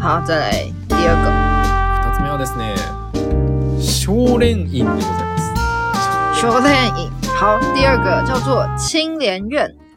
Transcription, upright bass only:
0.00 0.48 F1 medium
0.52 1.04 F#1 medium
1.07 2.15 F1 medium
2.19 3.10 A1 medium
3.14 3.30 G2 medium
3.31 4.39 C2 medium
4.43 5.51 F2 medium
5.55 6.46 A#1 medium
6.50 muted upright bass stroke soft
6.67 7.58 F1 medium
7.62 7.78 A#1 medium
7.79 8.31 B1 medium
8.35 8.87 C2 medium

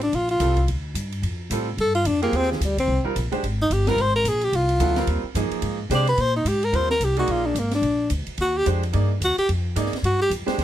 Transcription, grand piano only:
0.40 0.55 G3 medium
0.40 0.55 C4 medium
0.40 0.56 F4 medium
0.40 0.56 A4 medium
1.51 1.66 G3 medium
1.51 1.66 C4 medium
1.51 1.66 F4 medium
1.51 1.66 A4 medium
2.22 2.58 C4 medium
2.22 2.59 F4 medium
2.22 2.58 G4 medium
2.22 2.59 G#4 medium
3.04 3.14 G3 medium
3.04 3.14 C4 medium
3.04 3.15 F4 medium
3.04 3.15 A#4 medium
3.32 3.42 G#3 medium
3.32 3.42 D4 medium
3.32 3.42 G4 medium
3.32 3.42 C5 medium
3.88 3.97 G3 medium
3.88 3.97 C4 medium
3.88 3.98 F4 medium
3.88 3.98 A#4 medium
4.80 4.95 F#3 medium
4.80 4.95 B3 medium
4.80 4.95 E4 medium
4.80 4.95 A4 medium
4.96 5.21 G3 medium
4.96 5.21 C4 medium
4.96 5.21 F4 medium
4.96 5.21 A#4 medium
5.35 5.76 F3 medium
5.35 5.76 A#3 medium
5.35 5.76 D#4 medium
5.35 5.77 G#4 medium
5.91 6.06 G#3 medium
5.91 6.06 D4 medium
5.91 6.06 G4 medium
5.91 6.06 C5 medium
6.72 6.88 G3 medium
6.72 6.88 C4 medium
6.72 6.88 F4 medium
6.72 6.88 A#4 medium
7.17 7.54 A#3 medium
7.17 7.54 D#4 medium
7.17 7.54 G#4 medium
7.17 7.54 D5 medium
8.66 8.81 G#3 medium
8.66 8.81 D4 medium
8.66 8.81 G4 medium
8.66 8.81 C5 medium
8.93 9.08 A#3 medium
8.93 9.08 D#4 medium
8.93 9.09 G#4 soft
8.93 9.09 D5 medium
9.76 9.91 A#3 medium
9.76 9.91 D#4 medium
9.76 9.91 G#4 medium
9.76 9.91 D5 medium
10.46 10.63 G#3 medium
10.46 10.63 D4 medium
10.46 10.63 G4 medium
10.46 10.63 C5 medium

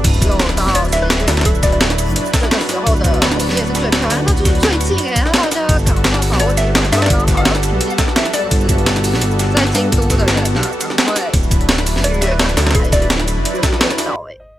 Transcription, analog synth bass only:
0.04 0.68 D1 loud
0.66 0.76 F#1 medium
0.74 1.26 D1 medium
1.27 1.43 D2 loud
1.45 2.09 D1 medium
2.08 2.15 F#1 medium
2.86 3.50 D1 loud
3.49 3.59 F#1 medium
3.57 4.09 D1 medium
4.10 4.26 D2 loud
4.28 4.92 D1 loud
4.90 4.97 F#1 medium
5.69 6.33 G1 loud
6.31 6.41 B1 medium
6.40 6.91 G1 medium
6.92 7.08 G2 loud
7.10 7.74 G1 loud
7.73 7.80 B1 medium
8.51 9.15 G1 loud
9.14 9.23 B1 medium
9.22 9.73 G1 medium
9.74 9.91 G2 loud
9.92 10.56 G1 loud
10.55 10.62 B1 medium
11.33 11.97 D1 medium
11.96 12.06 F#1 medium
12.04 12.56 D1 medium
12.57 12.73 D2 loud
12.75 13.39 D1 loud
13.37 13.44 F#1 medium

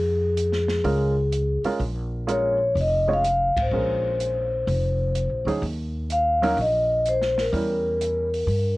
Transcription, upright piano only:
0.84 1.13 G#3 medium
0.84 1.14 C#4 soft
0.84 1.14 F4 soft
0.84 1.14 A#4 medium
1.65 1.78 G#3 medium
1.65 1.79 C#4 medium
1.65 1.79 F4 medium
1.65 1.79 A#4 medium
2.27 2.57 G#3 medium
2.27 2.57 C#4 medium
2.27 2.57 F4 medium
2.27 2.58 A#4 medium
3.08 3.22 G#3 medium
3.08 3.22 C#4 medium
3.08 3.22 F4 medium
3.08 3.22 C#5 medium
3.73 4.46 G#3 medium
3.73 4.46 C#4 soft
3.73 4.46 F4 soft
3.73 4.46 A#4 medium
5.47 5.61 F#3 medium
5.47 5.61 C#4 medium
5.47 5.61 D#4 medium
5.47 5.61 G#4 medium
6.42 6.56 F#3 medium
6.42 6.56 C#4 medium
6.42 6.56 D#4 medium
6.42 6.56 A#4 medium
7.52 8.26 G3 medium
7.52 8.26 C#4 soft
7.52 8.26 E4 soft
7.52 8.26 A#4 medium

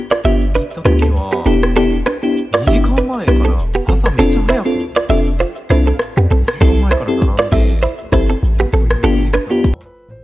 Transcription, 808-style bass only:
0.25 0.59 G1 medium
0.85 1.20 D2 medium
1.46 2.03 E1 loud
2.67 3.02 G1 loud
3.28 3.60 B1 medium
3.58 3.80 E1 medium
3.88 4.11 G1 medium
4.19 4.53 F1 loud
5.10 5.44 F1 medium
5.70 5.93 C2 loud
6.17 6.27 F2 medium
6.31 6.43 B1 medium
6.61 6.96 C2 loud
7.52 7.87 A1 medium
8.12 8.35 G1 medium
8.43 8.65 A1 loud
8.73 8.96 A1 loud
9.03 9.38 G1 loud

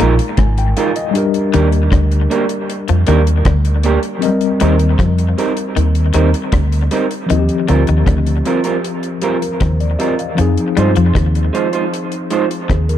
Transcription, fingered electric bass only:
0.01 0.18 A#1 loud
0.38 0.72 G#1 medium
1.55 1.88 D#2 loud
1.93 2.26 D2 loud
2.90 3.06 F2 medium
3.09 3.42 D#2 medium
3.46 3.97 D2 medium
4.62 4.95 D#2 loud
5.00 5.33 F2 loud
5.77 6.10 D#2 medium
6.15 6.32 D#2 loud
6.54 6.87 D2 loud
7.31 7.48 D#2 loud
7.70 7.86 D2 loud
7.89 8.05 D#2 medium
8.07 8.41 D2 loud
9.62 9.95 D#2 loud
10.39 10.56 F2 medium
10.77 10.94 G2 medium
10.97 11.13 F2 medium
11.16 11.49 D#2 medium
12.70 12.98 D#2 medium

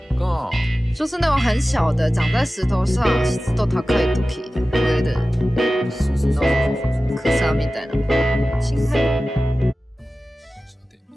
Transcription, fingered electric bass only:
0.10 0.33 B1 loud
0.53 0.91 A#1 medium
1.20 1.35 G#1 medium
1.36 1.75 B1 medium
1.79 2.41 A#1 medium
2.62 3.02 B1 loud
3.05 3.28 B1 medium
3.47 3.70 A#1 loud
3.89 4.28 B1 medium
4.57 4.72 B1 medium
4.73 5.12 A#1 medium
5.15 5.54 A#1 medium
6.00 6.39 C#2 loud
6.42 6.65 C#2 medium
6.84 7.07 B1 loud
7.27 7.65 A#1 medium
7.94 8.09 G#1 medium
8.11 8.50 B1 medium
8.52 9.15 A#1 medium
9.36 9.74 B1 loud

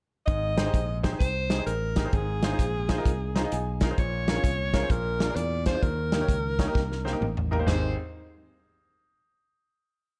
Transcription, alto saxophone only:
0.26 0.99 D#5 loud
1.19 1.63 C5 loud
1.66 2.15 A#4 medium
2.14 3.82 G#4 medium
3.99 4.93 C#5 medium
4.91 5.38 A#4 loud
5.36 5.66 D5 loud
5.67 5.84 C5 medium
5.83 7.21 A#4 medium
7.67 7.95 C5 medium

